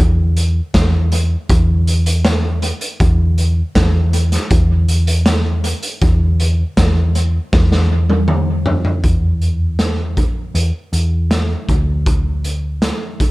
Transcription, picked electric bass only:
0.00 E2
0.74 E2
1.50 E2
3.00 E2
3.75 E2
4.51 E2
6.02 E2
6.77 E2
7.53 E2
9.04 E2
10.55 E2
10.93 E2
11.69 D2

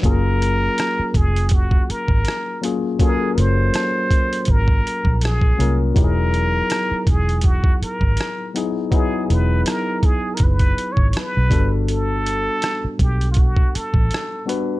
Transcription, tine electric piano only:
0.02 F#3 A#3 C#4 F4
0.06 G#4
2.61 F#3 A#3 C#4 F4 G#4
2.99 F#3 A#3 C#4 F4 A4
3.09 A#4
5.58 F#3 A#3 C#4 F4 A#4
5.94 F#3 B3 D#4 E4 G4
6.04 G#4
8.54 F#3 B3 D#4 E4 G#4
8.90 F#3 B3 D#4 E4 G#4
11.50 G3 B3 D4 F#4 A4
14.46 G3 B3 D4 F#4 B4

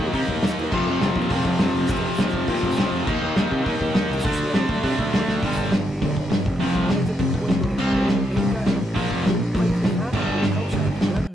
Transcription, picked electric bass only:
0.13 C3
0.29 D#2
0.44 D#2
0.59 D#2
0.72 F1
0.87 F1
1.02 F1
1.16 D#2
1.31 F1
1.45 F1
1.60 F1
1.75 F1
1.89 F1
2.19 D#2
2.33 F1
2.48 D#2
2.63 F1
2.78 F1
2.92 F2
3.07 D#2
3.21 D#2
3.36 D#2
3.51 C3
3.66 D#2
3.81 D#2
3.96 D#2
4.10 C2
4.25 D2
4.54 C3
4.69 D2
4.84 C3
4.99 D2
5.14 D2
5.28 D2
5.43 G1
5.72 G1
6.02 D2
6.17 G1
6.32 G1
6.46 F1
6.61 F1
6.75 C2
6.89 F1
7.05 F1
7.19 F1
7.34 F1
7.48 F1
7.63 C2
7.78 C2
8.08 C2
8.37 G2
8.52 C2
8.66 C2
8.80 A1
8.96 A#1
9.10 F1
9.25 A#1
9.39 A#1
9.54 A#1
9.69 A#1
9.83 F1
10.13 G1
10.42 G1
10.73 D2
10.87 G1
11.01 G1
11.17 F1

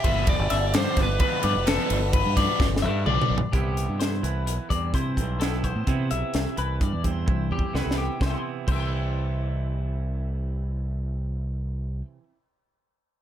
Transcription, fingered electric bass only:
0.04 G1
0.28 F1
0.39 G1
0.51 G1
0.74 G2
0.97 G1
1.44 G2
1.56 F1
1.90 G1
2.25 G2
2.60 G1
2.83 G2
3.06 B1
3.30 B1
3.53 C2
3.89 G2
4.23 C2
4.47 B1
4.70 E2
4.94 C3
5.17 B1
5.76 A2
5.87 C3
6.11 B1
6.34 C2
6.58 C2
6.81 G2
6.93 E2
7.28 C2
7.51 E2
7.74 C2
7.86 C2
8.21 C2
8.68 C2

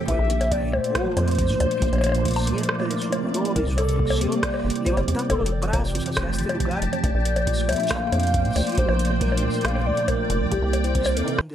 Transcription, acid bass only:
0.08 A#1
0.19 A#1
0.73 D2
1.17 F2
1.49 A#2
1.60 D2
1.82 A#1
1.93 A#1
2.47 D2
3.56 C2
3.67 C2
4.21 E2
4.65 G1
4.97 G1
5.08 E2
5.30 F1
5.41 F1
5.95 A1
6.17 F1
6.38 A1
6.82 F1
7.04 A#1
7.14 A#1
7.69 D2
8.12 F2
8.45 A#2
8.56 D2
8.78 A#1
8.89 A#1
9.43 D2
9.65 A#1
9.86 D2
10.30 F1
10.41 D2
10.52 C2
10.62 C2
11.17 E2

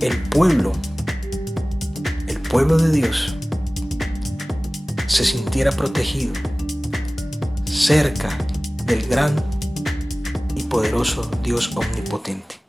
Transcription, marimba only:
0.01 A#3
0.11 G3
0.35 D3
0.59 G3
0.98 G3
1.23 G4
1.32 G3
1.47 D3
1.57 G3
1.81 D3
1.96 D4
2.54 G3
2.69 D4
3.28 D3
3.52 G3
3.77 D4
3.91 A#3
4.01 G3
4.25 D3
4.49 G3
4.88 G3
5.13 G4
5.23 G3
5.37 D3
5.47 G3
5.71 D3
5.86 D4
6.45 G3
6.59 D4
7.18 D3
7.42 G3
7.67 D4
7.81 A#3
7.91 G3
8.16 D3
8.40 G3
8.79 G3
9.04 G4
9.13 G3
9.28 D3
9.38 G3
9.62 D3
9.76 D4
10.35 G3
10.50 D4
11.08 D3
11.33 G3
11.57 A#3
11.72 G3
11.81 F3
11.96 G4
12.06 G3

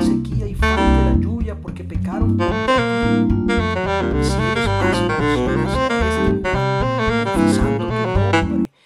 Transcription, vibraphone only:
0.77 G3 A#3 C4 D4 E4
2.11 G3 A#3 C4 D4 E4
3.03 G3 A#3 C4 D4 E4
3.30 G3 A3 A#3 D4 F4
4.00 G3 A#3 C4 D4 G4
4.80 G3 A3 C4 D#4 F4
5.45 G3 A3 C4 D#4 F4
6.16 G3 A3 C4 D#4 G4
7.34 G3 A#3 C4 D4 E4
8.42 G3 A3 A#3 C#4 E4

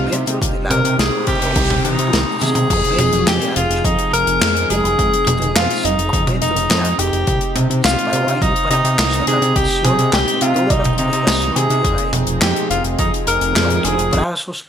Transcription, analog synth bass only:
0.13 C3
0.27 C3
0.42 C2
0.70 C3
0.84 C3
0.99 C2
1.27 C3
1.42 C3
1.56 C2
1.85 C3
1.99 C3
2.13 C2
2.42 C3
2.56 C3
2.70 F2
2.99 F1
3.13 F1
3.27 F2
3.56 F1
3.70 F1
3.84 F2
4.13 F1
4.27 F1
4.41 F2
4.70 F1
4.84 F1
4.99 F2
5.27 F1
5.41 F1
5.56 F2
5.84 F1
5.99 F1
6.13 F2
6.42 F1
6.56 F1
6.70 F2
6.99 F1
7.13 F1
7.27 C2
7.56 C3
7.70 C3
7.84 C2
8.13 C3
8.27 C3
8.42 C2
8.70 C3
8.84 C3
8.99 C2
9.27 C3
9.42 C3
9.56 C2
9.85 C3
9.99 C3
10.13 C2
10.42 C3
10.56 C3
10.70 C2
10.99 C3
11.13 C3
11.27 C2
11.56 C3
11.70 C3
11.85 F2
12.13 F1
12.27 F1
12.42 F2
12.70 F1
12.84 F1
12.99 F2
13.27 F1
13.41 F1
13.56 F2
13.84 F1
13.99 F1
14.13 F2

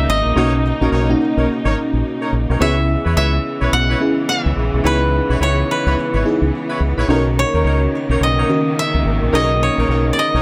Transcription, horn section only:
0.36 D#4 A#4 C#5
0.81 D#4 A#4 C#5
0.92 D#4 A#4 C#5
1.37 D#4 A#4 C#5
1.65 D#4 A#4 C#5
2.21 D#4 A#4 C#5
2.49 D#4 A#4 C#5
2.60 E4 B4 C#5
3.05 E4 B4 C#5
3.16 E4 B4 C#5
3.61 E4 B4 C#5
3.89 E4 B4 C#5
4.84 E4 B4 C#5
5.29 E4 B4 C#5
5.40 E4 B4 C#5
5.85 E4 B4 C#5
6.13 E4 B4 C#5
6.69 E4 B4 C#5
6.97 E4 B4 C#5
7.08 D#4 A#4 C#5
7.54 D#4 A#4 C#5
7.64 D#4 A#4 C#5
8.09 D#4 A#4 C#5
8.38 D#4 A#4 C#5
9.33 D#4 A#4 C#5
9.78 D#4 A#4 C#5
9.89 D#4 A#4 C#5
10.34 D#4 A#4 C#5

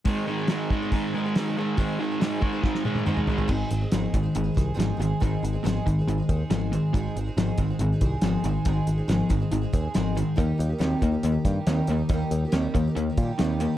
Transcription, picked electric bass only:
3.49 G#1
3.71 G#1
3.93 G#1
4.14 G#1
4.36 G#1
4.57 C2
4.77 G#1
4.98 G#1
5.22 G#1
5.43 G#1
5.65 G#1
5.87 G#1
6.07 G#1
6.29 D#2
6.51 G#1
6.94 G#1
7.16 G#1
7.37 G#1
7.58 G#1
7.79 G#1
8.02 C2
8.22 G#1
8.44 G#1
8.66 G#1
8.88 G#1
9.08 G#1
9.30 G#1
9.51 G#1
9.73 D#2
9.96 G#1
10.38 D#2
10.59 D#2
10.80 D#2
11.02 D#2
11.23 D#2
11.45 G2
11.67 D#2
11.88 D#2
12.09 D#2
12.31 D#2
12.53 D#2
12.75 D#2
12.96 D#2
13.18 A#2
13.40 D#2

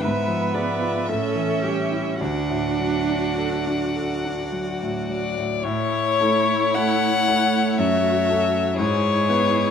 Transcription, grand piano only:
0.04 G#2
0.27 F3
0.54 G#3
0.81 F4
1.08 A2
1.35 E3
1.64 G3
1.92 E4
2.21 D2
2.49 A2
2.79 F#3
3.09 D4
3.38 A4
3.66 D4
3.96 A4
4.25 D4
4.52 F#3
4.82 A2
5.09 F#3
5.38 A2
5.65 A2
6.20 A3 E4 A4
6.76 A3 E4 A4
7.28 A3 E4 A4
7.79 F#2
8.30 C#4 F#4 A4
8.79 G#2
9.29 B3 E4 B4

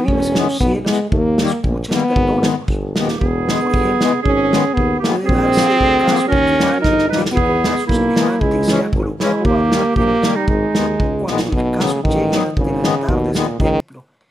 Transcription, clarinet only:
2.95 G4
3.20 G#4
4.22 G#4
4.74 G#4
4.99 G4
5.26 G#4
6.28 A#4
6.81 A#4
7.10 B4
7.35 G#4
7.87 E4
8.40 E4
9.19 E4
9.45 G4
9.97 G4
10.36 D#4
10.48 D#4

